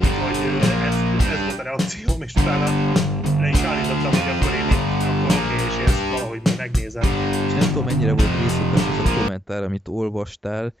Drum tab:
HH |x-x-x-x-x-x-x-x-|x-x-x-x-x-x-x-x-|x-x-x-x-x-x-x-x-|x-x-x-x-x-x-x-x-|
SD |----o-------o---|----o------oo---|----o-------o---|----o-------o---|
BD |o-------o-----o-|o-------o-----o-|o-------o-----o-|o-------o-----o-|